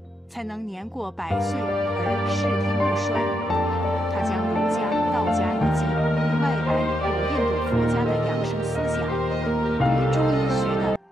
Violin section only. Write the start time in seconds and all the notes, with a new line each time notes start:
1.30 A#3
1.48 D4
1.67 G4
1.86 A#4
2.04 G4
2.23 D4
2.42 A#3
2.60 D4
2.77 G4
2.97 A#4
3.14 G4
3.31 D4
3.47 D4
3.63 F4
3.80 A4
3.98 D5
4.16 A4
4.35 F4
4.54 D4
4.71 F4
4.90 A4
5.07 D5
5.25 A4
5.42 F4
5.60 D#4
5.78 G4
5.97 A#4
6.15 D#5
6.34 A#4
6.52 G4
6.69 D#4
6.88 G4
7.04 A#4
7.23 D#5
7.39 A#4
7.56 G4
7.73 D#4
7.90 G4
8.06 A#4
8.23 D#5
8.42 A#4
8.59 G4
8.77 D#4
8.94 G4
9.13 A#4
9.31 D#5
9.46 A#4
9.64 G4
9.80 D#4
9.97 G4
10.15 C5
10.33 D#5
10.48 C5
10.65 G4
10.82 D#4